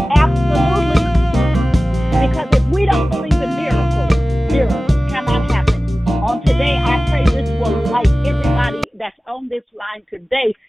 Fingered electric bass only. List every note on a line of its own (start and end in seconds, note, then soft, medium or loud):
0.16 0.92 C2 loud
0.95 1.33 A#1 medium
1.35 1.72 C2 medium
1.74 2.12 A#1 medium
2.14 2.33 A#1 medium
2.53 3.10 C2 loud
3.71 4.09 C2 medium
4.10 4.48 C2 medium
4.51 4.69 A#1 medium
4.89 5.08 C2 medium
5.28 5.48 A#1 medium
5.49 5.67 C2 medium
5.68 6.25 A#1 loud
6.47 7.04 C2 loud
7.07 7.25 C2 medium
7.26 7.83 D2 medium
8.05 8.42 C2 medium
8.45 8.64 C2 medium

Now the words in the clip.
Absolutely. Because if we don't believe in miracles, miracles cannot happen. On today, I pray this will light everybody that's on this line today.